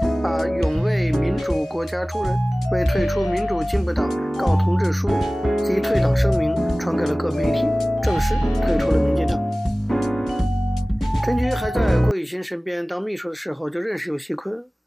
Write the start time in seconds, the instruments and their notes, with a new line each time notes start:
0.01 upright bass C#2, grand piano B3 D#4 E4 G#4, vibraphone D#5, kick, open hi-hat
0.28 vibraphone C#5
0.39 closed hi-hat
0.63 vibraphone D#5, muted upright bass stroke, kick, ride
0.75 upright bass B1
1.13 grand piano C#4 D#4 F#4 G#4, closed hi-hat
1.36 vibraphone C#5, muted upright bass stroke, snare
1.50 upright bass E2, vibraphone D#5, kick, open hi-hat
1.87 closed hi-hat
2.11 vibraphone G#5, open hi-hat
2.24 upright bass B1, kick, open hi-hat
2.52 vibraphone F#5
2.62 vibraphone E5, closed hi-hat
2.86 vibraphone D5, kick, crash
2.98 upright bass G1
3.25 vibraphone F5
3.37 closed hi-hat
3.61 open hi-hat
3.73 upright bass D2, kick, open hi-hat
3.97 grand piano B3 D4 F4 G4 A4, kick
4.11 closed hi-hat
4.34 vibraphone G5, open hi-hat
4.47 upright bass F#2, vibraphone A5, kick, open hi-hat
4.84 closed hi-hat
5.07 upright bass G2, grand piano C#4 E4 F#4 G#4 A4, vibraphone G#5, open hi-hat
5.20 upright bass C#2, vibraphone F#5, kick, snare, open hi-hat
5.43 grand piano G#3 C#4 E4 F#4 G#4, kick
5.58 closed hi-hat
5.82 vibraphone E5, snare
5.95 upright bass B1, kick, snare, open hi-hat
5.99 vibraphone C#5
6.19 vibraphone E5, kick
6.31 upright bass D2, closed hi-hat
6.56 grand piano F3 B3 D4 E4 G#4, open hi-hat
6.69 upright bass E2, kick, open hi-hat
6.92 grand piano F3 B3 D4 E4 G#4
7.06 closed hi-hat
7.30 vibraphone D5, open hi-hat
7.43 upright bass A1, grand piano A3 B3 C#4 E4 G#4, kick, open hi-hat
7.47 vibraphone E5
7.80 closed hi-hat
7.98 vibraphone G5
8.04 vibraphone G#5, kick, crash
8.16 upright bass E1
8.41 grand piano A3 B3 C#4 E4 G#4, vibraphone F#5
8.55 vibraphone E5, closed hi-hat
8.67 snare
8.78 upright bass C2, vibraphone C#5, snare
8.90 upright bass C#2, grand piano B3 C#4 D4 F4 G#4, kick, open hi-hat
9.16 vibraphone F5
9.28 upright bass G#2, closed hi-hat
9.52 open hi-hat
9.65 upright bass G#1, kick, open hi-hat
9.89 grand piano B3 C#4 D4 F4 G#4
10.02 closed hi-hat
10.27 vibraphone F#5, muted upright bass stroke, open hi-hat
10.39 upright bass F#1, kick, open hi-hat
10.77 closed hi-hat
10.89 upright bass G#1
11.01 upright bass F1, vibraphone A5, snare, open hi-hat
11.14 upright bass A1, kick, snare, open hi-hat
11.18 vibraphone G#5
11.38 kick
11.43 vibraphone F#5
11.51 closed hi-hat
11.64 upright bass C#2
11.75 upright bass C2, grand piano A3 C4 D#4 F#4 B4
11.88 upright bass B1, grand piano A3 C4 D#4 F#4 B4, vibraphone D#5, kick, open hi-hat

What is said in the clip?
把永卫民主国家主任为退出民主进步党告同志书及退党声明传给了各媒体，正式退出了民进党。陈菊还在郭雨欣身边当秘书的时候，就认识游锡堃。